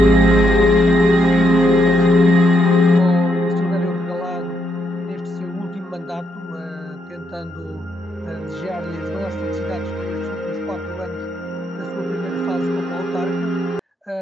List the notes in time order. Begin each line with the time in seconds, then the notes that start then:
Already playing: G#1 F3 G#3 C4 G4 G#4 A#6
3.03 F6
6.98 F2
7.28 G#3
7.64 C5
7.78 D#4 A#4
10.86 F3
11.03 C4
11.33 G4 G#4